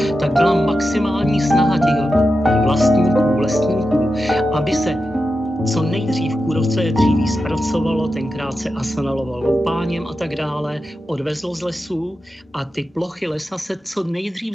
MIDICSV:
0, 0, Header, 1, 2, 480
1, 0, Start_track
1, 0, Key_signature, -2, "minor"
1, 0, Tempo, 1086957
1, 407, Tempo, 1207243
1, 887, Tempo, 1398601
1, 1367, Tempo, 1612903
1, 1847, Tempo, 1834862
1, 2326, Time_signature, 12, 3, 24, 8
1, 2327, Tempo, 1639344
1, 4418, End_track
2, 0, Start_track
2, 0, Title_t, "Felt piano"
2, 0, Program_c, 0, 0
2, 0, Control_c, 0, 64, 127
2, 0, Note_on_c, 0, 38, 56
2, 0, Note_on_c, 0, 50, 47
2, 0, Note_on_c, 0, 58, 43
2, 0, Note_on_c, 0, 62, 45
2, 0, Note_on_c, 0, 67, 46
2, 0, Note_on_c, 0, 74, 83
2, 0, Note_on_c, 0, 75, 64
2, 46, Note_off_c, 0, 62, 0
2, 46, Note_on_c, 0, 62, 47
2, 115, Note_off_c, 0, 67, 0
2, 157, Note_off_c, 0, 75, 0
2, 157, Note_on_c, 0, 77, 71
2, 164, Note_on_c, 0, 67, 45
2, 234, Note_off_c, 0, 62, 0
2, 286, Note_on_c, 0, 62, 40
2, 358, Note_off_c, 0, 67, 0
2, 411, Note_off_c, 0, 58, 0
2, 411, Note_on_c, 0, 58, 39
2, 478, Note_off_c, 0, 62, 0
2, 528, Note_off_c, 0, 50, 0
2, 528, Note_on_c, 0, 50, 40
2, 595, Note_off_c, 0, 58, 0
2, 638, Note_off_c, 0, 77, 0
2, 638, Note_on_c, 0, 79, 79
2, 647, Note_on_c, 0, 58, 46
2, 715, Note_off_c, 0, 50, 0
2, 760, Note_off_c, 0, 79, 0
2, 761, Note_on_c, 0, 77, 60
2, 765, Note_on_c, 0, 50, 32
2, 840, Note_off_c, 0, 58, 0
2, 859, Note_off_c, 0, 38, 0
2, 884, Note_on_c, 0, 75, 69
2, 887, Note_off_c, 0, 77, 0
2, 888, Note_off_c, 0, 50, 0
2, 892, Note_on_c, 0, 38, 51
2, 896, Note_off_c, 0, 74, 0
2, 896, Control_c, 0, 64, 0
2, 989, Control_c, 0, 64, 127
2, 998, Note_off_c, 0, 75, 0
2, 999, Note_on_c, 0, 78, 72
2, 1003, Note_on_c, 0, 45, 41
2, 1116, Note_off_c, 0, 78, 0
2, 1118, Note_on_c, 0, 75, 75
2, 1124, Note_on_c, 0, 60, 44
2, 1192, Note_off_c, 0, 45, 0
2, 1239, Note_on_c, 0, 72, 55
2, 1240, Note_off_c, 0, 75, 0
2, 1244, Note_on_c, 0, 63, 35
2, 1318, Note_off_c, 0, 60, 0
2, 1364, Note_on_c, 0, 74, 57
2, 1366, Note_off_c, 0, 72, 0
2, 1372, Note_on_c, 0, 69, 37
2, 1436, Note_off_c, 0, 63, 0
2, 1479, Note_off_c, 0, 74, 0
2, 1481, Note_on_c, 0, 75, 61
2, 1485, Note_on_c, 0, 63, 37
2, 1553, Note_off_c, 0, 69, 0
2, 1595, Note_on_c, 0, 78, 67
2, 1598, Note_off_c, 0, 75, 0
2, 1600, Note_on_c, 0, 69, 45
2, 1672, Note_off_c, 0, 63, 0
2, 1721, Note_on_c, 0, 63, 43
2, 1796, Note_off_c, 0, 69, 0
2, 1847, Note_on_c, 0, 60, 40
2, 1917, Note_off_c, 0, 63, 0
2, 1965, Note_on_c, 0, 45, 35
2, 2039, Note_off_c, 0, 60, 0
2, 2093, Note_on_c, 0, 60, 43
2, 2165, Note_off_c, 0, 45, 0
2, 2215, Note_on_c, 0, 45, 39
2, 2284, Note_off_c, 0, 60, 0
2, 2317, Note_off_c, 0, 38, 0
2, 2323, Note_on_c, 0, 82, 52
2, 2325, Note_off_c, 0, 78, 0
2, 2327, Note_off_c, 0, 45, 0
2, 2328, Note_on_c, 0, 31, 42
2, 2328, Note_on_c, 0, 38, 45
2, 2334, Control_c, 0, 64, 0
2, 2433, Control_c, 0, 64, 127
2, 3040, Note_on_c, 0, 67, 40
2, 3046, Note_on_c, 0, 70, 38
2, 3052, Note_on_c, 0, 74, 42
2, 3447, Note_off_c, 0, 82, 0
2, 3452, Note_off_c, 0, 31, 0
2, 3452, Note_off_c, 0, 38, 0
2, 4164, Note_off_c, 0, 67, 0
2, 4170, Note_off_c, 0, 70, 0
2, 4176, Note_off_c, 0, 74, 0
2, 4418, End_track
0, 0, End_of_file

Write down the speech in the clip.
tak byla maximální snaha těch vlastníků, lesníků, aby se co nejdřív kůrovce dříví zpracovalo, tenkrát se asanelovalo loupáním a tak dále, odvezlo z lesů a ty plochy lesa se co nejdřív